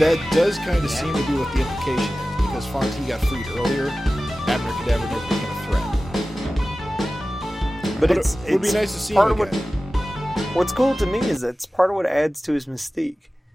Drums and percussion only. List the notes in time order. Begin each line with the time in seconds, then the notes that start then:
0.10 open hi-hat
0.31 snare, open hi-hat
0.52 open hi-hat
0.73 kick, open hi-hat
0.94 open hi-hat
1.14 snare, open hi-hat
1.35 open hi-hat
1.56 kick, open hi-hat
1.77 open hi-hat
1.97 snare, open hi-hat
2.18 open hi-hat
2.39 kick, open hi-hat
2.60 open hi-hat
2.81 snare, open hi-hat
3.02 open hi-hat
3.22 kick, open hi-hat
3.44 open hi-hat
3.65 snare, open hi-hat
3.85 open hi-hat
4.06 kick, open hi-hat
4.27 open hi-hat
4.47 snare, open hi-hat
4.69 open hi-hat
4.89 kick, open hi-hat
5.10 open hi-hat
5.30 snare, open hi-hat
5.52 open hi-hat
5.72 kick, open hi-hat
5.93 kick, open hi-hat
6.14 snare, open hi-hat
6.36 snare
6.45 floor tom
6.56 kick, open hi-hat
6.99 snare, open hi-hat
7.41 open hi-hat
7.61 kick
7.83 snare, open hi-hat
8.04 kick
8.25 kick, open hi-hat
8.67 snare, open hi-hat
9.10 open hi-hat
9.31 kick
9.52 snare, open hi-hat
9.73 kick
9.94 kick, open hi-hat
10.36 snare, open hi-hat
10.79 open hi-hat
11.00 kick
11.21 snare, open hi-hat